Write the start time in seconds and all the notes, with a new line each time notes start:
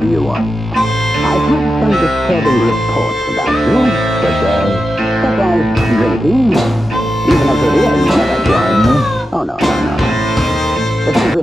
0.00 A1 A2
0.37 A1 A2
0.76 A1 A2 A4 C5
1.15 D2 D3
1.91 C2 C3 C5 E5
2.31 A1 A2
2.43 A4 C5
2.67 A1 A2 A4 C5
3.45 D2 D3 C5 E5
3.85 A1 A2
4.23 D#2 D#3
4.61 A1 A2
4.99 A1 A2
5.76 A1 A2, kick, open hi-hat
6.15 A1 A2
6.54 A1 A2, snare, open hi-hat
6.92 A1 A2 A4 C5
7.29 D2 D3, kick, open hi-hat
8.07 C2 C3 C5 E5, snare, open hi-hat
8.45 A1 A2 C5 E5, kick
8.84 A1 A2, kick, open hi-hat
9.60 D2 D3 A4 C5, snare, open hi-hat
9.99 A1 A2 A4 C5, kick
10.37 D#2 D#3, kick, open hi-hat
10.77 A1 A2
11.14 A1 A2, snare, open hi-hat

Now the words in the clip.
do you want? I've had some disturbing reports about you, Such as such as drinking. Even as Uriah, you never join me? Oh, no, no, no, no. Besides, we